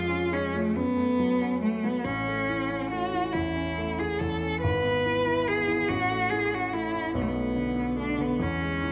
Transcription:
Already playing: F2 F3 G#3 F4
0.09 C#4
0.32 G#3 C#4
0.54 F3 A3
0.76 F#2 B3
0.97 A3
1.20 F#3
1.41 C#4
1.62 A3
1.84 F#3 B3
2.05 A1 C#4
2.28 A3
2.49 E3
2.70 C#4
2.90 A3 F#4
3.14 E3
3.33 E2 E4
3.55 C#4
3.78 A3
3.99 E3 G#4
4.19 E2 A4
4.43 C#4
4.61 G#1 B4
4.83 B3
5.06 E3
5.26 E4
5.47 B3 G#4
5.68 E3
5.89 A1 F#4
6.10 A3
6.30 E3 G#4
6.53 C#4 F#4
6.73 A3 E4
6.94 E3
7.14 B1 B3
7.22 A3
7.28 B3
7.35 A3
7.56 D3
7.76 B3
7.97 A3 D4
8.18 D3 B3
8.40 E2 C#4
8.62 G#3
8.83 E3

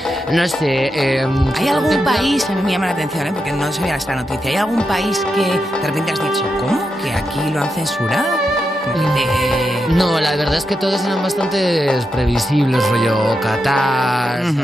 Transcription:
0.05 E3 B3
0.16 E3 B3
0.27 E3 B3
0.51 G3 D4
0.76 G3 D4 E4
0.98 G3 D4
1.13 G4
1.23 G3 D4
1.47 G3 D4
1.58 G3 D4
1.70 G3 D4
1.74 A4
1.93 G3 D4
2.07 G4
2.15 G3 A4
2.20 D4 G4
2.31 A4
2.39 G3 D4 G4
2.48 A4
2.56 G4
2.64 G3 D4 A4
2.71 G4
2.81 A4
2.88 G3 D4 G4
2.96 A4
3.04 G4
3.12 G3 D4 A4
3.19 G4
3.28 A4
3.36 G3 D4 G4
3.45 G3 A4
3.50 D4
3.54 G4
3.59 G3 D4
3.83 G3 D4
4.07 G3 D4
4.30 G3 D4
4.44 D4
4.54 G3 D4
4.78 G3 D4 G4
5.02 G3 D4
5.25 G3 D4
5.38 G3 D4
5.49 G3 D4
5.73 G3 D4
5.97 G3 D4 G4
6.20 G3 D4
6.44 G3 D4
6.68 G3 D4
6.91 G3 D4
7.14 G3 D4
7.26 G3 D4
7.38 G3 D4
7.62 G3 D4
7.86 G3 D4 D5
8.09 G3 D4
8.33 G3 D4
8.57 G3 D4
8.81 G3 D4
8.87 D5
8.93 C5
9.04 G3 D4
9.17 G3 D4
9.28 G3 D4
9.51 G3 D4
9.75 G3 D4 A4
9.99 G3 D4
10.23 G3 D4
10.36 G4
10.45 G3 D4
10.69 G3 D4
10.93 G3 D4
10.99 G#4
11.05 G3 D4
11.16 G3 D4 G4
11.35 G#4
11.41 G3 D4
11.52 G4
11.64 G3 D4
11.88 G3 D4
12.12 G3 D4
12.35 G3 D4
12.59 G3 D4
12.74 C5
12.83 G3 D4
12.96 G3 D4
13.06 G3 D4
13.20 A4
13.30 G3 D4
13.53 G3 D4
13.76 G3 D4
14.00 G3 D4 G4
14.09 A4
14.17 G4
14.24 G3 D4 A4

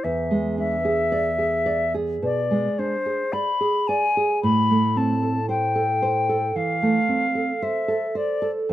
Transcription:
0.04 E2 E5
0.31 G#3
0.58 D4 E5
0.85 G#4
1.12 D5
1.38 G#4
1.66 D5
1.94 G#4
2.22 B2 D5
2.51 G#3
2.79 D4 C5
3.06 G#4
3.33 D5 B5
3.61 G#4
3.88 D5 G#5
4.17 G#4
4.43 A2 B5
4.71 A3
4.96 C4 A5
5.23 A4
5.49 C5 G5
5.75 A4
6.02 C5
6.29 A4
6.56 E3 F5
6.82 A3
7.09 C4
7.35 A4
7.62 C5 E5
7.88 A4
8.15 C5 D5
8.42 A4
8.69 F2

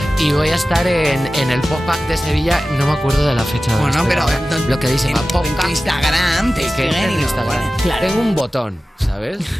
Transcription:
Already playing: G2 C3 D3 E3 G3 C4 E4 G4 A4 C5
0.16 C3 G4, closed hi-hat, tambourine
0.32 tambourine
0.45 B2 G3 C4 G4 C5, closed hi-hat
0.74 A1 A2 E3 A3 C4 E4 A4, kick, closed hi-hat, tambourine
0.91 tambourine
1.05 E3 G4, closed hi-hat, tambourine
1.20 tambourine
1.33 A3 C4 E4 A4 B4, closed hi-hat, tambourine
1.62 E2 A2 C3 E3 A3 C4 E4 A4, kick, snare, closed hi-hat
1.93 B2 G4, closed hi-hat, tambourine
2.08 tambourine
2.21 A2 A3 C4 E4 A4, closed hi-hat
2.50 G1 G2 G3 D4 F4 G4 B4 D5, kick, closed hi-hat, tambourine
2.59 E5
2.65 D5, tambourine
2.80 D3 G4, closed hi-hat, tambourine
2.96 tambourine
3.09 G3 B3 D4 G4 A4 B4 D5, closed hi-hat, tambourine
3.39 D2 D3 G3 D4 G4 B4, snare, closed hi-hat
3.68 B3 G4, closed hi-hat, tambourine
3.84 tambourine
3.97 D4 G4 B4, closed hi-hat
4.26 G#1 G#2 G#3 B3 E4 G#4 B4, kick, closed hi-hat, tambourine
4.57 E3 G#4, closed hi-hat, tambourine
4.71 tambourine
4.85 G#3 E4 G#4 A4 B4, closed hi-hat, tambourine
5.15 B1 E3 G#3 E4 G#4 B4, kick, snare, closed hi-hat, tambourine
5.44 G#3 G#4, closed hi-hat, tambourine
5.60 tambourine
5.74 B3 E4 G#4 B4, closed hi-hat
6.03 C2 C3 E3 G3 C4 E4 C5 E5, kick, closed hi-hat, tambourine
6.18 tambourine
6.32 E3 G4, closed hi-hat, tambourine
6.47 tambourine
6.61 G3 C4 E4 A4 C5 E5, closed hi-hat, tambourine
6.91 G2 C3 D3 E3 G3 C4 E4 C5, snare, closed hi-hat
7.20 C3 G4, closed hi-hat
7.35 tambourine
7.48 B2 G3 C4 E4 C5, closed hi-hat
7.78 A1 A2 E3 A3 C4 E4 A4, kick, closed hi-hat, tambourine
7.93 tambourine
8.08 E3 G4, closed hi-hat, tambourine
8.23 tambourine
8.36 A3 A4, closed hi-hat

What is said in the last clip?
Y voy a estar en, en el Pop-Up de Sevilla, no me acuerdo de la fecha. de Bueno, esto, pero ahora, en- bloqueadísima. en- Pop-Up en tu de- Instagram te que siguen en y lo Instagram. ponen. Tengo un botón, ¿sabes?